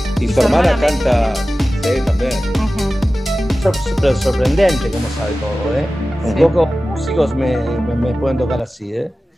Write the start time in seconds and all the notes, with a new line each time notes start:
Already playing: D3 D4
0.05 G1 G3 D5, tambourine
0.16 C2 D4, kick, tambourine
0.28 C2 G3 A4, mid tom, tambourine
0.40 C2 D4 E5, open hi-hat, tambourine
0.52 C2 G3 G4, tambourine
0.64 A1 G3 E5, kick, snare, tambourine
0.76 A1 G4, tambourine
0.88 A1 G3 A#5, open hi-hat, tambourine
1.00 A1 G3 A#4, tambourine
1.12 G1 D4 G4, kick, tambourine
1.24 G1 G3 G4, tambourine
1.35 G1 G3 G4, open hi-hat, tambourine
1.48 G1 D4 D5, tambourine
1.60 G2 G3, kick, snare, tambourine
1.72 G1 G3 A4, mid tom
1.83 G2 D4 E5, open hi-hat, tambourine
1.95 G1 G3 G4, tambourine
2.07 D2 G3 E5, kick, tambourine
2.19 G1 A#3 G4, tambourine
2.31 G1 G3 A#5, open hi-hat, tambourine
2.43 G1 G3 A#4, tambourine
2.55 G1 G3 G4, kick, snare, tambourine
2.67 G1 G4, mid tom, tambourine
2.79 G1 G3 G4, open hi-hat, tambourine
2.91 G1 G3 D5, tambourine
3.02 G1 A3, kick, tambourine
3.14 G1 G3 A4, tambourine
3.26 G1 G3 E5, open hi-hat, tambourine
3.38 G1 A3 G4, tambourine
3.50 G1 G3 E5, kick, snare, tambourine
3.62 G2 G3 G4, mid tom, open hi-hat
3.74 G1 A#5, open hi-hat, tambourine
3.86 G1 G3 A#4, tambourine
3.97 C2 G3 G4, kick, tambourine
4.09 C2 G3 G4, mid tom, tambourine
4.21 C2 G3 G4, open hi-hat, tambourine
4.33 C2 G3 G4, tambourine
4.45 G1 G3, kick, snare, tambourine
4.57 G1 G5, tambourine
4.69 G1 G3 G4, open hi-hat, tambourine
4.81 G1 G3 G4, tambourine
4.93 D2 D4 A4 E5 F5, crash, downlifter
5.05 D3 D4
5.17 D3 D4
5.29 D4 A4
5.41 D3
5.52 D3 E4
5.64 A2 F3 D4 A4
5.76 A2 D3 F3 D4
5.88 D3 A4
6.00 A3 D4
6.12 D3 F5
6.24 D3 F4
6.36 D3 D4
6.48 D4
6.59 D3 D4
6.71 D3 A4
6.83 A3
6.95 D3 E4
7.07 D3 A4
7.19 A3 D4
7.31 D3 A4
7.43 D3 D4
7.55 A2 F3 D4 F5
7.67 A2 D3 F3 D4 F4
7.78 A3 D4
7.91 D3 D4
8.02 A3 D4
8.14 D3 A4
8.26 D3
8.38 E4
8.50 D3 A4